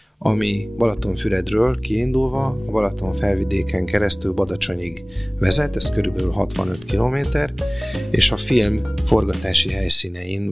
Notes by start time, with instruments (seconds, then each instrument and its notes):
0.23 upright bass G#1, tine electric piano G#3 B3 D#4
0.27 tine electric piano F#4 A#4
0.96 upright bass A#1
1.66 upright bass B1
2.01 upright bass F#1
2.33 upright bass G#1, tine electric piano G#3 C4 E4 F#4 B4
3.01 tine electric piano F#3 C#4 D#4
3.05 upright bass C#2, tine electric piano E4 B4
3.75 upright bass D#2
4.45 upright bass G#1
5.15 upright bass G1
5.48 tine electric piano F#3 C#4 D#4 E4 A#4, five-string banjo C#5
5.82 upright bass G#1, tine electric piano G#3 B3 D#4, five-string banjo D#5, kick, closed hi-hat
5.86 tine electric piano F#4 G#4
6.19 kick, closed hi-hat
6.55 upright bass A#1, snare, closed hi-hat
6.74 closed hi-hat
6.90 five-string banjo B4, kick, closed hi-hat
7.24 upright bass B1, five-string banjo A#4, kick, closed hi-hat
7.58 five-string banjo C#5, kick, closed hi-hat
7.81 five-string banjo D#5
7.92 upright bass G#1, tine electric piano G#3 C4 E4 F#4 C5, five-string banjo C5, snare, closed hi-hat
8.15 kick
8.29 five-string banjo A4, closed hi-hat
8.50 five-string banjo B4
8.61 upright bass C#2, tine electric piano F#3 C#4 D#4, closed hi-hat
8.66 tine electric piano E4 B4
8.85 five-string banjo A#4
8.98 five-string banjo G#4, kick, closed hi-hat
9.33 upright bass D#2, snare, closed hi-hat
9.53 closed hi-hat
9.69 upright bass B1, kick, closed hi-hat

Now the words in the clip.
ami Balatonfüredről kiindulva a Balaton felvidéken keresztül Badacsonyig vezet, ez körülbelül 65 km, és a film forgatási helyszínein